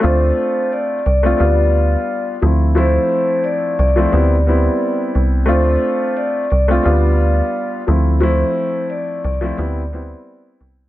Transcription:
X:1
M:4/4
L:1/16
Q:"Swing 16ths" 1/4=88
K:Ddor
V:1 name="Vibraphone"
c4 d2 d6- d z3 | c4 d2 d6- d z3 | c4 d2 d6- d z3 | c4 d2 d6- d z3 |]
V:2 name="Grand piano"
[A,CDF]6 z [A,CDF] [G,B,DF]6 [F,A,CE]2 | [F,A,CE]6 z [F,A,CE] [G,B,CE] z [G,B,CE]6 | [A,CDF]6 z [A,CDF] [G,B,DF]6 [F,A,CE]2 | [F,A,CE]6 z [F,A,CE] [G,B,CE] z [G,B,CE]6 |]
V:3 name="FM bass" clef=bass
D,,2 z4 C,,2 D,,4 z2 D,,2- | D,,2 z4 C,,2 D,,4 z2 C,,2 | D,,2 z4 C,,2 D,,4 z2 D,,2- | D,,2 z4 C,,2 D,,4 z2 C,,2 |]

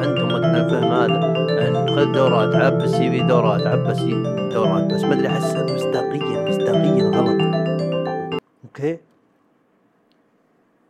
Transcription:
X:1
M:4/4
L:1/16
Q:1/4=114
K:F
V:1 name="Grand piano"
d c d e d A f G f e c d c f G A | d c d e d A f G f e c d c f G A | d c d e d A g G g e c d c g G A | d c d e d A g G g e c d c g G A |]
V:2 name="Alto flute"
A16- | A12- A3 z | G16- | G12- G3 z |]
V:3 name="Vibraphone"
F D F E F G E G D G D A D G E D | F D F E F G E G D G D A D G E D | G D G E G A E A D A D c D A z D | G D G E G A E A D A D c D A z D |]
V:4 name="Harp" clef=bass
[F,C] F,2 E,3 A,2 E,4 C,3 A,- | A, F,2 E,3 A,2 E,4 C,3 A,- | A, G,2 E,3 C2 E,6- E, C- | C G,2 E,3 C2 E,6- E, C |]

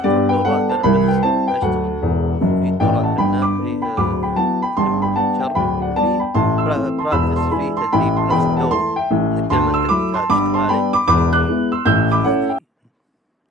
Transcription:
X:1
M:4/4
L:1/8
Q:"Swing" 1/4=152
K:G
V:1 name="Upright piano"
[Gd] [Bg] [Af] [ca] [eb] [Bg] [ca] [Bg] | [Af]6 [dg] [fa] | [gb] [bd']2 [gb] [bd'] [gb] [fa] [gb] | [ac'] [gb] [fa] [eg] [gb] [df] [da] [gb] |
[ac'] [c'e']2 [ac'] [be'] [ac'] [^gb] [ac'] | [gb] [ac'] [gb] [fa] [ac'] [eg] z2 | [ac'] [c'e'] [bd'] [ac'] [bd'] [ac'] [gb] [bd'] | [bd'] [d'f']2 [c'e'] [e'g'] [bd'] [^cf] [eg] |]
V:2 name="Upright piano" clef=bass
[G,,B,]2 [G,B,D]2 [C,,E,]2 [G,CE]2 | [D,,F,]2 [E,,,E,,]2 [F,,,F,,]2 [A,,,A,,]2 | [G,,,G,,]2 [D,B,D]2 [D,,,D,,]2 [F,B,E]2 | [G,,,G,,]2 [G,B,D]2 [D,,,D,,]2 [G,B,D]2 |
[A,,,A,,]2 [E,A,C]2 [E,,,E,,]2 [E,^G,D]2 | [A,,,A,,]2 [E,,,E,,]2 [E,A,E]2 [A,,,A,,]2 | [D,,D,]2 [F,A,E]2 [G,,,G,,]2 [G,B,D]2 | [E,,,E,,]2 [^G,B,E]2 [A,,,A,,]2 [A,^CE]2 |]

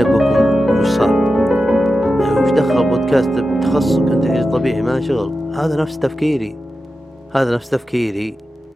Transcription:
X:1
M:3/4
L:1/16
Q:1/4=80
K:C#m
V:1 name="Upright piano"
c d c2 B A G2 A B B2 | A G ^B2 d8 | [C,,G,,E,G,CEe]12- | [C,,G,,E,G,CEe]12 |]
V:2 name="Upright piano" clef=bass
C,,2 [F,A,C]2 [F,A,C]2 [F,A,C]2 [F,A,C]2 [F,A,C]2 | C,,2 [F,G,^B,]2 [F,G,B,]2 [F,G,B,]2 [F,G,B,]2 [F,G,B,]2 | z12 | z12 |]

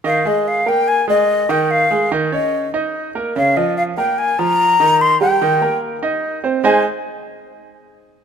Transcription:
X:1
M:4/4
L:1/8
Q:1/4=146
K:Ab
V:1 name="Flute"
f e f g a e2 g | f2 z e2 z3 | f e f g a b3 | c' g3 z4 |
a z6 z |]
V:2 name="Grand piano"
[E,E] [A,A]2 [B,B]2 [A,A]2 [E,E]- | [E,E] [A,A] [E,E] [Dd]2 [Ee]2 [B,B] | [D,D] [F,F]2 [B,B]2 [F,F]2 [E,E]- | [E,E] [G,G] [E,E] [B,B]2 [Ee]2 [Cc] |
[A,EAcea] z6 z |]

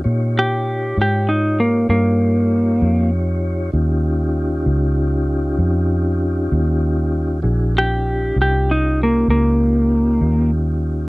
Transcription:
X:1
M:12/8
L:1/8
Q:3/8=65
K:Ebmix
V:1 name="Tonewheel organ"
[EFGd]12 | [DEFG]12 | [=D_F_GA] [_DE=F=G]8- [DEFG]3 |]
V:2 name="Electric slide guitar"
z G2 G E B, B,4 z2 | z12 | z G2 G E B, B,4 z2 |]
V:3 name="Fingered electric bass" clef=bass
B,,3 A,,3 G,,3 F,,3 | E,,3 D,,3 F,,3 E,,3 | B,,,3 C,,3 D,,3 E,,3 |]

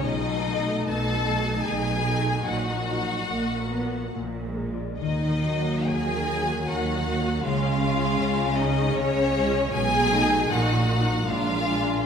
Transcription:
X:1
M:3/4
L:1/8
Q:1/4=75
K:Ebm
V:1 name="Violin section"
^d2 =a2 _a2 | g4 z2 | e2 a2 g2 | f3 e d2 |
a2 g2 f2 |]
V:2 name="Harp"
(3=B,, =A, =A (3=B A =a (3A B A | (3B,, B, G (3e B g (3B,, B, [F=d] | (3E, B, G (3e B g (3B e G | (3D, D F (3A d f (3d A F |
(3=B,, =A, [^D=A] (3_B,, G, [EB] (3B,, _A, [=DB] |]
V:3 name="Violin section"
^D2 =A2 _A2 | G4 z2 | E2 A2 G2 | F3 E D2 |
A2 G2 F2 |]
V:4 name="Viola section"
z [=A,^D]2 [A,D]2 [A,D] | [G,E] [G,E] B, C B, A, | z [G,B,]2 [G,B,]2 [G,B,] | [A,D] [A,D]2 [A,D]2 [A,D] |
z [=A,^D] [B,E] [B,E] [_A,=D] [A,D] |]
V:5 name="Cello section" clef=bass
=B,,2 B,,2 B,,2 | B,,2 B,,2 B,,2 | E,2 E,2 E,2 | D,2 D,2 D,2 |
=B,,2 _B,,2 B,,2 |]
V:6 name="Double bass section" clef=bass
=B,,,2 B,,,2 B,,,2 | B,,,2 B,,,2 B,,,2 | E,,2 E,,2 E,,2 | D,,2 D,,2 D,,2 |
=B,,,2 _B,,,2 B,,,2 |]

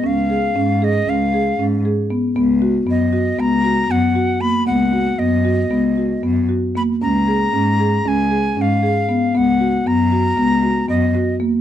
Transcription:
X:1
M:9/8
L:1/8
Q:3/8=77
K:Cblyd
V:1 name="Flute"
f3 e f2 z3 | z2 e2 b2 g2 c' | g2 e4 z2 c' | b4 a2 f3 |
g2 b4 e2 z |]
V:2 name="Marimba"
D A D A D A D A C | C G C G C G C G B, | C G C G C G C G B, | D A D A D A D A C |
C G C G C G C G B, |]
V:3 name="Cello" clef=bass
D,,2 A,,2 D,,2 A,, z2 | D,,2 G,,2 D,,2 G,, z2 | D,,2 G,,2 D,,2 G,, z2 | D,,2 A,,2 D,,2 A,, z2 |
D,,2 G,,2 D,,2 G,, z2 |]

